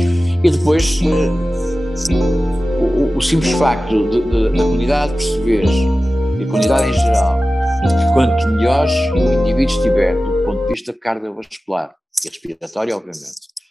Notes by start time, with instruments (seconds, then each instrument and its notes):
Already playing: 808-style bass F2, fm electric piano F3 C4 D#4 F4 A4
0.79 808-style bass F1
1.01 fm electric piano F3 C4 D#4
1.06 fm electric piano A#4
1.12 fm electric piano C5
2.09 808-style bass F1, fm electric piano F3 C4 D#4
2.14 fm electric piano F#4
2.21 fm electric piano A4
3.42 fm electric piano F3 C4 D#4
3.47 fm electric piano F#4
3.53 fm electric piano A4
4.32 808-style bass F1
4.54 fm electric piano F3 C4 D#4
4.59 fm electric piano A4
5.62 808-style bass C2, fm electric piano G3 C4 D#4
5.67 fm electric piano A#4
6.32 808-style bass C3
6.54 soft synth lead D#5
6.65 808-style bass C2
6.97 808-style bass C2, soft synth lead F5
7.42 soft synth lead G5
7.82 808-style bass D#2, fm electric piano G3 C4 D#4, soft synth lead F5
7.87 fm electric piano A#4
8.30 soft synth lead F5
8.74 soft synth lead D#5
9.12 fm electric piano F3, soft synth lead B4
9.16 808-style bass F1, fm electric piano C4 D#4 F#4, soft synth lead C5
9.26 fm electric piano G#4
9.62 soft synth lead C5
10.07 soft synth lead A#4
10.45 soft synth lead B4
10.51 soft synth lead C5